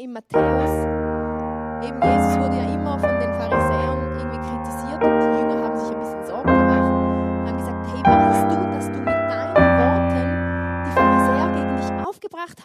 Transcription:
0.34 2.01 D#2 soft
0.34 2.01 A#3 soft
0.34 2.01 D#4 soft
0.34 2.02 G4 soft
0.34 2.04 A#4 soft
2.02 3.50 F2 soft
2.02 3.51 G#3 soft
2.02 3.51 D4 soft
2.02 3.51 G#4 soft
2.02 3.05 F5 medium
3.03 3.54 D5 soft
3.52 4.98 D#2 soft
3.52 5.02 C5 medium
5.01 6.45 A#3 soft
5.01 6.46 D#4 soft
5.01 6.46 G4 soft
5.01 6.49 A#4 medium
6.44 8.01 F2 soft
6.44 8.06 C5 medium
6.49 8.03 G#3 soft
6.49 8.03 C4 soft
6.49 8.03 F4 soft
8.05 9.54 G2 soft
8.05 9.53 G3 soft
8.05 9.54 A#3 soft
8.05 9.54 E4 soft
8.05 9.08 G5 medium
9.07 9.57 E5 medium
9.56 10.95 F2 medium
9.56 10.98 D5 medium
10.97 12.05 G#3 soft
10.97 12.05 C4 soft
10.97 12.05 F4 soft
10.97 12.05 C5 medium

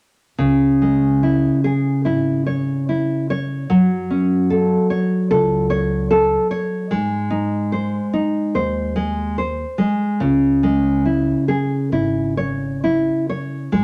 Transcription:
0.38 1.47 C#2 medium
0.38 3.67 C#3 medium
0.82 1.22 G#3 soft
1.23 1.63 E4 soft
1.64 2.04 G#4 soft
2.05 3.13 G#1 medium
2.05 2.46 E4 soft
2.46 2.87 C#5 soft
2.89 3.29 E4 soft
3.30 3.70 C#5 medium
3.70 4.75 F#2 medium
3.70 6.87 F#3 medium
4.10 4.50 C#4 soft
4.50 4.89 A4 soft
4.90 5.29 C#5 medium
5.31 6.35 C#2 medium
5.31 5.70 A4 soft
5.70 6.10 C#5 soft
6.11 6.50 A4 medium
6.51 6.90 C#5 medium
6.91 7.98 G#2 medium
6.91 8.95 G#3 medium
7.30 7.71 D#4 soft
7.72 8.12 C5 soft
8.13 8.53 D#4 medium
8.55 9.63 D#2 medium
8.55 8.94 C5 soft
8.96 9.36 G#3 medium
9.38 9.78 C5 medium
9.78 10.19 G#3 medium
10.20 11.32 C#2 medium
10.20 13.67 C#3 medium
10.63 11.04 G#3 soft
11.05 11.47 E4 soft
11.48 11.91 G#4 soft
11.92 13.09 G#1 medium
11.92 12.36 E4 soft
12.37 12.82 C#5 soft
12.84 13.27 E4 soft
13.29 13.71 C#5 soft
13.72 13.84 G#1 medium
13.72 13.84 G#3 medium

